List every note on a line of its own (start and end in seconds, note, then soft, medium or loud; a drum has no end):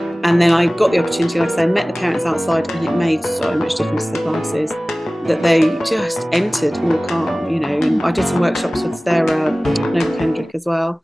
0.00 0.11 E2 medium
0.00 0.11 B2 medium
0.00 0.11 E3 medium
0.00 0.84 E3 medium
0.00 0.12 G3 medium
0.00 0.84 G3 medium
0.00 0.11 B3 medium
0.00 0.12 E4 medium
0.00 0.86 E4 soft
0.00 0.67 B4 medium
0.12 muted nylon-string guitar stroke medium
0.30 0.84 B2 medium
0.30 0.48 E3 soft
0.30 0.49 G3 soft
0.30 0.49 B3 soft
0.30 0.48 E4 soft
0.30 clap soft
0.49 0.85 E3 soft
0.49 0.85 G3 soft
0.49 0.86 B3 soft
0.49 0.86 E4 medium
0.49 clap medium
0.68 0.86 F#4 loud
0.68 clap soft
0.85 1.22 E2 medium
0.85 1.22 B2 medium
0.85 2.30 E3 medium
0.85 1.22 E3 medium
0.85 1.22 G3 medium
0.85 1.22 B3 medium
0.85 1.21 E4 medium
0.85 0.98 G4 loud
0.98 1.10 A#4 medium
1.04 clap medium
1.10 1.23 G4 medium
1.22 1.26 E3 soft
1.22 1.27 G3 soft
1.22 1.27 B3 soft
1.22 1.27 E4 soft
1.22 1.40 F#4 medium
1.22 clap medium
1.27 1.31 B2 soft
1.27 1.31 E3 soft
1.27 1.31 G3 soft
1.27 1.31 B3 soft
1.27 1.32 E4 soft
1.32 1.35 B2 soft
1.32 1.36 E3 soft
1.32 1.36 G3 medium
1.32 1.36 B3 medium
1.32 1.36 E4 medium
1.36 1.40 B2 medium
1.36 1.40 E3 medium
1.36 1.40 G3 medium
1.36 2.30 G3 medium
1.36 1.40 B3 medium
1.36 1.41 E4 medium
1.40 1.58 E2 medium
1.40 1.58 B2 medium
1.40 1.58 E3 medium
1.40 1.58 G3 medium
1.40 1.58 B3 medium
1.40 1.59 E4 medium
1.40 1.59 A#4 loud
1.59 1.78 B4 loud
1.59 muted nylon-string guitar stroke medium
1.77 2.30 B2 medium
1.77 1.95 E3 soft
1.77 1.95 G3 soft
1.77 1.95 B3 soft
1.77 1.95 E4 soft
1.77 1.96 E4 medium
1.77 clap medium
1.96 2.32 E3 soft
1.96 2.32 G3 soft
1.96 2.32 B3 soft
1.96 2.33 E4 soft
1.96 2.14 G4 medium
1.96 clap loud
2.14 2.31 B4 loud
2.32 3.23 F#2 medium
2.32 2.50 F#2 medium
2.32 2.51 C#3 medium
2.32 2.51 F#3 medium
2.32 2.51 A#3 medium
2.32 2.50 C#4 medium
2.32 2.49 F#4 medium
2.32 2.50 A#4 medium
2.51 2.69 F#3 soft
2.51 2.69 A#3 soft
2.51 2.69 C#4 soft
2.51 2.68 F#4 soft
2.51 2.68 B4 medium
2.51 clap medium
2.68 2.73 F#3 soft
2.68 2.73 A#3 soft
2.68 2.74 C#4 soft
2.68 2.74 F#4 soft
2.68 2.86 C#5 loud
2.68 clap medium
2.74 2.77 C#3 soft
2.74 2.77 F#3 soft
2.74 2.78 A#3 soft
2.74 2.78 C#4 soft
2.74 2.78 F#4 medium
2.78 2.82 C#3 soft
2.78 2.82 F#3 medium
2.78 2.82 A#3 soft
2.78 2.83 C#4 medium
2.78 2.83 F#4 medium
2.83 2.86 C#3 medium
2.83 2.87 F#3 medium
2.83 2.87 A#3 medium
2.83 2.87 C#4 medium
2.83 2.87 F#4 medium
2.83 3.06 D5 medium
2.87 3.05 F#2 medium
2.87 3.05 C#3 medium
2.87 3.05 F#3 medium
2.87 3.77 A#3 medium
2.87 3.06 A#3 medium
2.87 3.05 C#4 medium
2.87 3.06 F#4 medium
3.06 3.24 C#5 medium
3.06 muted nylon-string guitar stroke medium
3.24 3.78 F#2 medium
3.24 3.42 B4 loud
3.24 clap medium
3.42 3.78 F#3 soft
3.42 3.79 A#3 soft
3.42 3.79 C#4 soft
3.42 3.79 F#4 medium
3.42 3.61 A#4 medium
3.42 clap medium
3.61 3.79 B4 loud
3.61 clap medium
3.78 5.23 A2 medium
3.78 3.96 A2 medium
3.78 3.97 E3 medium
3.78 3.97 B3 medium
3.78 3.97 C#4 medium
3.78 3.95 E4 medium
3.78 3.97 C#5 loud
3.97 4.16 B3 soft
3.97 4.15 C#4 soft
3.97 4.14 E4 soft
3.97 4.15 A4 medium
3.97 clap medium
4.15 4.23 B3 soft
4.15 4.24 C#4 soft
4.15 4.24 E4 soft
4.15 4.34 B4 loud
4.15 clap medium
4.24 4.27 E3 soft
4.24 4.28 B3 medium
4.24 4.28 C#4 medium
4.24 4.29 E4 soft
4.29 4.32 E3 medium
4.29 4.33 B3 medium
4.29 4.33 C#4 medium
4.29 4.33 E4 medium
4.33 4.51 A2 medium
4.33 4.69 E3 medium
4.33 4.51 E3 medium
4.33 4.52 B3 medium
4.33 4.51 C#4 medium
4.33 4.52 E4 medium
4.33 4.52 G#4 medium
4.33 clap medium
4.52 4.70 A4 medium
4.52 muted nylon-string guitar stroke soft
4.70 5.23 E3 medium
4.70 4.89 B4 loud
4.70 clap medium
4.88 5.24 E3 soft
4.88 5.25 B3 soft
4.88 5.25 C#4 medium
4.88 5.25 E4 soft
4.88 5.07 G#4 medium
4.88 clap loud
5.07 5.25 F#4 medium
5.25 5.42 E2 medium
5.25 5.29 B2 medium
5.25 6.52 E3 medium
5.25 5.29 E3 medium
5.25 5.29 G3 medium
5.25 5.30 B3 medium
5.25 5.79 E4 medium
5.25 5.30 E4 medium
5.25 5.44 G4 medium
5.30 5.33 B2 soft
5.30 5.34 E3 medium
5.30 5.34 G3 soft
5.30 5.34 B3 soft
5.30 5.34 E4 soft
5.34 5.38 B2 medium
5.34 5.38 E3 medium
5.34 5.38 G3 medium
5.34 5.38 B3 medium
5.34 5.39 E4 medium
5.39 5.42 B2 medium
5.39 5.43 E3 medium
5.39 5.43 G3 medium
5.39 5.43 B3 medium
5.39 5.43 E4 medium
5.43 5.61 E2 medium
5.43 5.61 B2 medium
5.43 5.61 E3 medium
5.43 5.62 G3 medium
5.43 5.61 B3 medium
5.43 5.60 E4 medium
5.43 5.61 B4 loud
5.43 clap medium
5.61 5.97 E3 soft
5.61 5.98 G3 soft
5.61 5.98 B3 medium
5.61 5.98 E4 soft
5.61 5.80 D5 loud
5.61 clap medium
5.80 6.70 E4 medium
5.80 5.98 C#5 loud
5.98 6.35 B4 medium
5.98 muted nylon-string guitar stroke medium
6.16 6.70 B2 medium
6.16 clap medium
6.35 6.54 D3 medium
6.35 6.53 E3 soft
6.35 6.53 G3 medium
6.35 6.53 B3 medium
6.35 6.52 E4 medium
6.35 clap loud
6.53 6.72 E3 medium
6.53 6.72 E3 soft
6.53 6.72 G3 soft
6.53 6.71 B3 medium
6.53 6.71 E4 soft
6.71 7.62 F#2 medium
6.71 6.88 F#2 medium
6.71 6.75 C#3 medium
6.71 6.76 F#3 medium
6.71 7.25 A#3 medium
6.71 6.76 A#3 medium
6.71 6.76 C#4 medium
6.71 8.17 F#4 medium
6.71 6.76 F#4 medium
6.76 6.79 C#3 soft
6.76 6.80 F#3 soft
6.76 6.80 A#3 soft
6.76 6.80 C#4 soft
6.76 6.81 F#4 medium
6.81 6.84 C#3 medium
6.81 6.84 F#3 medium
6.81 6.85 A#3 soft
6.81 6.85 C#4 medium
6.81 6.85 F#4 medium
6.85 6.89 C#3 medium
6.85 6.89 F#3 medium
6.85 6.89 A#3 medium
6.85 6.90 C#4 medium
6.85 6.90 F#4 medium
6.90 7.08 F#2 medium
6.90 7.08 C#3 medium
6.90 7.08 F#3 medium
6.90 7.08 A#3 medium
6.90 7.08 C#4 medium
6.90 7.07 F#4 medium
6.90 7.08 B4 loud
6.90 clap medium
7.08 7.44 F#3 soft
7.08 7.44 A#3 soft
7.08 7.45 C#4 soft
7.08 7.44 F#4 soft
7.08 7.27 C#5 loud
7.08 clap loud
7.26 8.16 A#3 medium
7.26 7.45 D5 loud
7.26 clap medium
7.45 7.82 C#5 medium
7.45 muted nylon-string guitar stroke medium
7.63 8.17 F#2 medium
7.63 clap medium
7.81 7.99 F#3 soft
7.81 8.00 A#3 medium
7.81 7.99 C#4 soft
7.81 7.98 F#4 medium
7.81 clap medium
7.99 8.18 F#3 soft
7.99 8.18 A#3 soft
7.99 8.18 C#4 soft
7.99 8.17 F#4 medium
7.99 clap medium
8.18 8.36 F#2 medium
8.18 8.36 F#2 loud
8.18 8.36 C#3 medium
8.18 8.36 C#3 loud
8.18 8.36 F#3 loud
8.18 8.36 F#3 medium
8.18 8.36 A#3 loud
8.18 8.36 A#3 medium
8.18 8.36 C#4 loud
8.18 8.35 C#4 medium
8.18 8.36 F#4 loud
8.18 8.35 F#4 medium
8.18 cajon bass loud
8.18 cajon slap soft
8.36 8.53 F#3 soft
8.36 8.55 F#3 soft
8.36 8.54 A#3 soft
8.36 8.54 C#4 soft
8.36 8.54 C#4 medium
8.36 8.54 F#4 soft
8.36 8.53 F#4 medium
8.54 8.72 F#3 soft
8.54 8.73 A#3 medium
8.54 8.73 C#4 medium
8.54 8.73 C#4 soft
8.54 8.72 F#4 medium
8.54 cajon slap loud
8.54 clap medium
8.73 8.91 F#3 medium
8.73 8.91 F#3 soft
8.73 8.91 A#3 medium
8.73 8.91 A#3 soft
8.73 8.91 C#4 soft
8.73 8.92 C#4 medium
8.73 8.91 F#4 soft
8.73 8.92 F#4 medium
8.73 cajon bass medium
8.91 muted nylon-string guitar stroke medium
9.10 9.47 F#3 medium
9.10 9.65 F#3 soft
9.10 9.46 A#3 medium
9.10 9.65 A#3 soft
9.10 9.65 C#4 soft
9.10 9.46 C#4 medium
9.10 9.64 F#4 soft
9.10 9.46 F#4 medium
9.10 clap medium
9.28 cajon slap medium
9.28 clap loud
9.47 9.65 F#3 medium
9.47 9.65 A#3 medium
9.47 9.65 C#4 medium
9.47 9.64 F#4 medium
9.64 9.82 A2 medium
9.64 9.83 A2 medium
9.64 9.83 C#3 loud
9.64 9.83 E3 loud
9.64 9.83 E3 medium
9.64 9.83 B3 loud
9.64 9.83 B3 medium
9.64 9.83 C#4 loud
9.64 9.83 C#4 medium
9.64 9.81 E4 medium
9.64 9.82 A4 loud
9.64 cajon bass loud
9.83 10.01 E3 soft
9.83 10.01 B3 medium
9.83 10.01 B3 soft
9.83 10.01 C#4 medium
9.83 10.01 C#4 soft
9.83 10.01 E4 soft
9.83 10.00 A4 medium
10.01 10.19 E3 soft
10.01 10.19 E3 medium
10.01 10.19 B3 medium
10.01 10.19 B3 soft
10.01 10.19 C#4 medium
10.01 10.18 E4 soft
10.01 10.19 A4 medium
10.01 cajon slap loud
10.01 clap medium
10.19 10.37 E3 medium
10.19 10.38 B3 medium
10.19 10.37 B3 soft
10.19 10.37 C#4 soft
10.19 10.38 C#4 medium
10.19 10.37 E4 soft
10.19 10.38 A4 medium
10.19 cajon bass medium
10.38 muted nylon-string guitar stroke medium